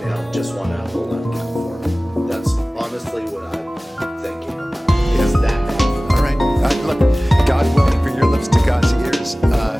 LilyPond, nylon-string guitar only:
\new Staff \with { instrumentName = "Nylon-string guitar" } { \time 4/4 \key f \minor \tempo 4 = 99 bes,8 des'8 bes8 des'8 bes8 des'8 bes8 des'8 | r1 | <f f'>8 aes8 f'8 aes8 c'8 f'8 aes8 c'8 | <ees f'>8 g8 f'8 g8 bes8 f'8 g8 bes8 | }